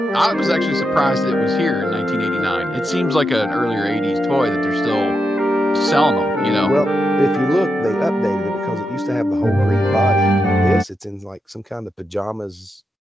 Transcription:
Already playing: A#3 D5
0.07 G3 G4
0.32 D#3 G3 C4 D#4 C5
0.46 G4
0.57 F4
0.71 G4
0.81 G3 C4 C5 D#5
1.31 A#4 D5 G5
1.82 F3 C4 A4 C5 F5
2.35 D#3
2.49 F3 A#4
2.61 D#3 C5
2.75 F3 A#4
2.88 A3 C4 A4
3.02 G4
3.14 F4
3.29 D#4
3.39 F3 A#3 D4 F5 G5
3.53 D#4
3.65 D4
3.78 D#4
3.90 A#4 F5
4.39 A3 A4 D5
4.88 G3 A#3 G4 C5 G5
5.15 A5
5.38 G4 A#4 A#5
5.88 A#4 G5
6.35 C3 G3 D4 D#4 A4 A5
6.48 D#4
6.60 D4
6.74 D#4
6.85 D3 G3 D4 G4 A#4 G5
7.35 D3 F#3 C4 A4 D5 F#5
7.86 G3 A#3 G4 A#4 A#5
8.39 F3
8.53 G3
8.65 F3
8.80 G3
8.92 D4
9.43 G2 A#2 A#3 G4 A#4 D5 G5
9.56 C3 C5
9.68 A#2 A#3 D4 A#4 D5
9.81 C3 C5
9.93 G2 G3 A#3 D5 G5
10.18 A#3 D4 D5
10.43 F#2 F#3 A3 D4 A4 C5 D5 F#5
10.69 A3 D4 C5

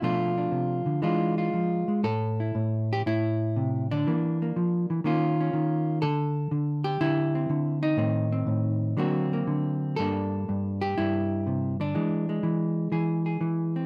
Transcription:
0.02 B2 F3 A3 D4 F4
0.38 D4
0.52 C3
0.86 D3
1.02 E3 G#3 D4 F4
1.38 F4
1.54 F3
1.88 G#3
2.04 A2 A4
2.40 E4
2.55 A2
2.93 G4
3.06 A2 E4
3.56 C3
3.91 D3 D4
4.07 E3 A#3
4.42 A#3
4.56 F3
4.90 E3
5.04 D#3 A#3 C#4 F4
5.41 C#4
5.53 D#3
6.02 D3 A4
6.51 D3
6.84 G4
7.01 D3 E4
7.35 C4
7.49 D3
7.83 D#4
7.97 A2 D#3 C4
8.32 C4
8.47 A2
8.97 D3 F#3 A#3 C4 F#4
9.33 A#3
9.47 D3
9.96 G2 G3 A#3 A4
10.00 D4
10.49 G2
10.81 G4
10.98 G2 E4
11.47 C3
11.80 D3 D4
11.95 E3 G#3
12.29 G#3
12.43 E3
12.92 E3 G#4
13.26 G#4
13.41 E3
13.76 C4

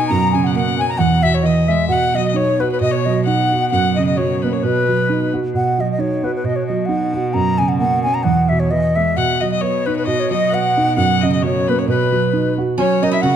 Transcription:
Already playing: B2 G#5
0.07 F#2 A#5
0.32 C#3 G#5
0.44 F#5
0.54 A#3 F#5
0.78 C#4 G#5
0.89 A#5
0.98 E2 F#5
1.23 B2 E5
1.34 C#5
1.43 E3 D#5
1.68 G#3 E5
1.88 B2 F#5
1.92 F#5
2.14 F#3 D#5
2.24 D#5
2.34 D#4 C#5
2.60 F#4 B4
2.72 B4
2.80 B2 D#5
2.91 C#5
3.05 F#3 D#5
3.25 D#4 F#5
3.52 F#4
3.70 F#2 F#5
3.95 C#3 D#5
4.06 D#5
4.17 F#3 C#5
4.42 A#3 B4
4.52 C#5
4.63 B2 B4
4.89 F#3
5.09 D#4
5.34 F#4
5.52 B2 F#5
5.78 F#3 D#5
5.92 D#5
5.99 D#4 C#5
6.23 F#4 B4
6.36 B4
6.44 B2 D#5
6.56 C#5
6.67 F#3 D#5
6.86 D#4 F#5
7.14 F#4
7.34 F#2 A#5
7.58 C#3 G#5
7.68 F#5
7.78 A#3 F#5
8.03 C#4 G#5
8.14 A#5
8.23 E2 F#5
8.49 B2 E5
8.60 C#5
8.71 E3 D#5
8.96 G#3 E5
9.15 B2 F#5
9.41 F#3 D#5
9.51 D#5
9.61 B3 C#5
9.86 D#4 B4
9.96 B4
10.06 B2 D#5
10.20 C#5
10.30 F#3 D#5
10.49 B3 F#5
10.54 F#5
10.77 D#4
10.96 F#2 F#5
11.21 C#3 D#5
11.32 D#5
11.43 F#3 C#5
11.67 A#3 B4
11.79 C#5
11.88 B2 B4
12.12 F#3
12.33 D#4
12.58 F#4
12.78 F#3 C#4 C#5
13.02 C#4 D#4 F#4 A#4 D#5
13.11 E4 E5
13.21 C#3 F#4 F#5

